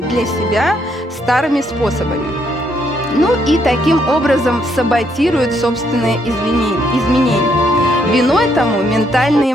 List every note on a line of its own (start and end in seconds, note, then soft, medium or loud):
0.08 0.95 F1 soft
0.08 0.95 F2 soft
0.08 0.89 A3 soft
0.08 0.94 C4 soft
0.08 0.91 F4 soft
0.08 0.90 A4 soft
0.08 0.96 A4 soft
0.08 0.88 C6 medium
1.16 1.64 A#1 soft
1.16 1.64 A#2 soft
1.16 1.96 A#4 medium
1.16 1.40 D5 soft
1.16 1.64 F5 soft
1.43 1.68 D#5 soft
1.68 2.19 D2 soft
1.68 2.19 D3 soft
1.68 1.92 A#3 soft
1.68 1.93 D5 soft
1.68 1.94 F5 soft
1.68 2.19 A#5 soft
1.94 2.19 D4 soft
1.94 2.19 A4 medium
1.94 2.19 D5 soft
2.19 3.17 C2 soft
2.19 3.17 C3 soft
2.19 2.69 D#4 soft
2.19 2.70 G4 medium
2.19 2.44 D#5 soft
2.19 2.67 A5 soft
2.46 2.69 F5 soft
2.69 3.18 D4 medium
2.69 2.93 F4 medium
2.69 3.19 D#5 soft
2.69 3.18 F5 soft
2.69 3.18 A5 soft
2.93 3.21 G4 medium
3.17 3.66 D2 medium
3.17 3.70 C4 medium
3.17 3.71 A4 medium
3.17 3.66 F5 medium
3.17 3.65 A#5 soft
3.67 4.21 D#2 medium
3.67 4.21 D#2 soft
3.67 3.95 A#3 soft
3.67 4.20 G4 medium
3.67 4.21 D#5 soft
3.67 4.17 A#5 soft
3.67 4.21 A#5 soft
3.95 4.21 C4 soft
4.18 5.02 F1 soft
4.18 5.02 F2 soft
4.18 4.68 D4 soft
4.18 4.97 F4 soft
4.18 4.73 D5 soft
4.18 4.73 F5 soft
4.18 4.71 A#5 soft
4.71 4.98 D4 soft
4.71 5.04 C5 soft
4.71 5.04 F5 soft
4.71 5.03 A5 soft
4.99 5.25 C4 soft
5.24 5.32 A#1 soft
5.24 5.32 A#2 soft
5.24 5.72 A#3 soft
5.24 5.97 A#4 medium
5.24 5.49 D5 soft
5.24 5.49 F5 soft
5.24 5.48 A#5 soft
5.49 5.58 A#1 soft
5.49 5.57 A#2 soft
5.49 5.75 D5 soft
5.49 5.75 F5 soft
5.49 5.74 A#5 soft
5.74 5.83 A#1 soft
5.74 5.82 A#2 soft
5.74 6.01 D4 soft
5.74 5.99 D5 soft
5.74 5.99 F5 soft
5.74 6.00 A#5 soft
6.00 6.09 A#1 soft
6.00 6.08 A#2 soft
6.00 6.10 F4 soft
6.00 6.12 A4 medium
6.00 6.26 D5 soft
6.00 6.25 F5 soft
6.00 6.26 A#5 soft
6.26 6.34 C2 medium
6.26 6.34 C3 medium
6.26 6.76 D#4 soft
6.26 6.79 G4 medium
6.26 6.51 D#5 soft
6.26 6.50 F5 soft
6.26 6.52 A5 soft
6.51 6.60 C2 soft
6.51 6.59 C3 soft
6.51 6.76 D#5 soft
6.51 6.76 F5 soft
6.51 6.77 A5 soft
6.76 6.84 C2 medium
6.76 6.84 C3 medium
6.76 7.27 C4 medium
6.76 7.27 F4 medium
6.76 7.01 D#5 soft
6.76 7.00 F5 soft
6.76 7.00 A5 soft
7.01 7.09 C2 medium
7.01 7.09 C3 medium
7.01 7.26 D#5 soft
7.01 7.26 F5 medium
7.01 7.26 A5 soft
7.27 7.35 D2 medium
7.27 7.35 D3 medium
7.27 7.52 A#3 medium
7.27 8.02 F4 medium
7.27 7.51 D5 medium
7.27 7.51 F5 medium
7.27 7.49 A#5 medium
7.50 7.60 D2 medium
7.50 7.59 D3 medium
7.50 7.77 D4 medium
7.50 7.77 D5 soft
7.50 7.77 F5 soft
7.50 7.76 A#5 medium
7.76 7.85 F1 medium
7.76 7.84 F2 medium
7.76 8.29 C4 medium
7.76 8.03 D#5 medium
7.76 8.03 F5 medium
7.76 8.00 A5 soft
8.02 8.11 F1 medium
8.02 8.11 F2 medium
8.02 8.15 A4 medium
8.02 8.30 D#5 soft
8.02 8.29 F5 soft
8.02 8.28 A5 soft
8.28 8.37 A#1 medium
8.28 8.37 A#2 medium
8.28 9.08 D4 soft
8.28 9.07 A#4 medium
8.28 8.56 D5 soft
8.28 8.56 F5 soft
8.28 8.55 A#5 medium
8.55 8.64 A#1 soft
8.55 8.63 A#2 soft
8.55 8.82 D5 soft
8.55 8.82 F5 soft
8.55 8.81 A#5 soft
8.81 8.91 A#1 medium
8.81 8.89 A#2 soft
8.81 9.08 D5 soft
8.81 9.08 F5 soft
8.81 9.08 A#5 soft
9.08 9.17 A#1 soft
9.08 9.16 A#2 soft
9.08 9.35 D5 soft
9.08 9.35 F5 soft
9.08 9.35 A#5 soft
9.34 9.46 C2 medium
9.34 9.46 C3 medium
9.34 9.46 D#3 medium
9.34 9.46 C4 medium
9.34 9.46 D#4 medium
9.34 9.46 G#4 medium
9.34 9.46 C5 medium
9.34 9.46 D#5 medium
9.34 9.46 G#5 medium
9.34 9.46 C6 medium